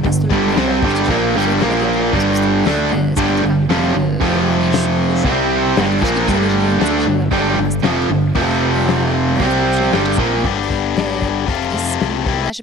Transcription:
0.04 picked electric bass G1, distorted electric guitar G2 D3, kick, open hi-hat
0.29 picked electric bass G1, distorted electric guitar G2 D3 G3, kick
0.56 picked electric bass C2, distorted electric guitar C3 G3 C4, snare, open hi-hat
0.71 snare
0.82 picked electric bass G1, distorted electric guitar G2 D3 G3, kick
1.08 picked electric bass A#1, distorted electric guitar A#2 F3 A#3, kick, open hi-hat
1.35 picked electric bass G1, distorted electric guitar G2 D3 G3
1.60 picked electric bass A#1, distorted electric guitar A#2 F3 A#3, snare, open hi-hat
2.13 picked electric bass G1, distorted electric guitar G2 D3 G3, kick, open hi-hat
2.66 picked electric bass D2, distorted electric guitar D3 A3 D4, snare, open hi-hat
2.80 snare
2.91 picked electric bass G1, distorted electric guitar G2 D3
3.17 picked electric bass G1, distorted electric guitar G2 D3 G3, kick, open hi-hat
3.43 picked electric bass G1, distorted electric guitar G2 D3
3.69 picked electric bass F1, distorted electric guitar F2 C3 F3, snare, open hi-hat
3.94 picked electric bass G1, distorted electric guitar G2 D3
4.21 picked electric bass F1, distorted electric guitar F2 C3 F3, kick, open hi-hat
4.73 snare, open hi-hat
5.24 picked electric bass C2, distorted electric guitar C3 G3 C4, kick, open hi-hat
5.76 picked electric bass G1, distorted electric guitar G2 D3 G3, snare, open hi-hat
6.02 picked electric bass A#1, distorted electric guitar A#2 F3 A#3, kick
6.28 picked electric bass G1, distorted electric guitar G2 D3 G3, kick, open hi-hat
6.80 picked electric bass D2, distorted electric guitar D3 A3 D4, snare, open hi-hat
7.05 picked electric bass G1, distorted electric guitar G2 D3
7.31 picked electric bass G1, distorted electric guitar G2 D3 G3, kick, open hi-hat
7.58 picked electric bass G1, distorted electric guitar G2 D3
7.83 picked electric bass F1, distorted electric guitar F2 C3 F3, snare, open hi-hat
8.09 picked electric bass G1, distorted electric guitar G2 D3
8.35 picked electric bass F1, distorted electric guitar F2 C3 F3, kick, open hi-hat
8.50 snare
8.88 snare, open hi-hat
9.02 snare
9.40 picked electric bass C2, distorted electric guitar C3 G3 C4, kick, open hi-hat
9.92 picked electric bass G1, distorted electric guitar G2 D3 G3, snare, open hi-hat
10.18 picked electric bass A#1, distorted electric guitar A#2 F3 A#3, kick
10.44 picked electric bass G1, distorted electric guitar G2 D3 G3 B3 D4 G4, kick, crash
10.70 picked electric bass G1, kick, open hi-hat
10.97 picked electric bass G1, snare, open hi-hat
11.22 kick, open hi-hat
11.47 picked electric bass F1, distorted electric guitar F2 C3 F3 A3 C4 F4, kick, open hi-hat
11.74 picked electric bass F1, open hi-hat
12.00 picked electric bass C2, snare, open hi-hat
12.26 picked electric bass C2, distorted electric guitar C3 E3 G3 C4 E4, kick, open hi-hat

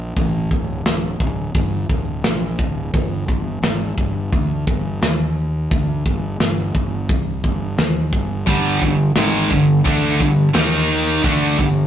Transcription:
Already playing: fingered electric bass A#1
0.17 fingered electric bass A1, kick, open hi-hat
0.51 fingered electric bass D1, kick
0.85 fingered electric bass D1, snare, open hi-hat
1.20 fingered electric bass D1, kick
1.55 fingered electric bass G1, kick, open hi-hat
1.89 fingered electric bass D1, kick
2.24 fingered electric bass A#1, snare, open hi-hat
2.59 fingered electric bass D1, kick
2.94 fingered electric bass G1, kick, open hi-hat
3.28 fingered electric bass G1, kick
3.62 fingered electric bass G#1, snare, open hi-hat
3.98 fingered electric bass G1, kick
4.33 fingered electric bass D2, kick, open hi-hat
4.67 fingered electric bass G1, kick
5.02 fingered electric bass D#2, snare, open hi-hat
5.71 fingered electric bass D2, kick, open hi-hat
6.06 fingered electric bass G1, kick
6.40 fingered electric bass G1, snare, open hi-hat
6.75 fingered electric bass G1, kick
7.09 fingered electric bass C2, kick, open hi-hat
7.44 fingered electric bass G1, kick
7.78 fingered electric bass D#2, snare, open hi-hat
8.13 fingered electric bass G1, kick
8.46 fingered electric bass G1, distorted electric guitar G2 D3 G3, kick, open hi-hat
8.82 fingered electric bass G1, distorted electric guitar G2 D3, kick
9.15 fingered electric bass G#1, distorted electric guitar G#2 D#3 G#3, snare, open hi-hat
9.51 fingered electric bass G1, distorted electric guitar G2 D3, kick
9.85 fingered electric bass D2, distorted electric guitar D3 A3 D4, kick, open hi-hat
10.20 fingered electric bass G1, distorted electric guitar G2 D3, kick
10.54 fingered electric bass D#2, distorted electric guitar D#3 A#3 D#4, snare, open hi-hat
11.24 fingered electric bass D2, distorted electric guitar D3 A3 D4, kick, open hi-hat
11.57 fingered electric bass G1, distorted electric guitar G2 D3, kick

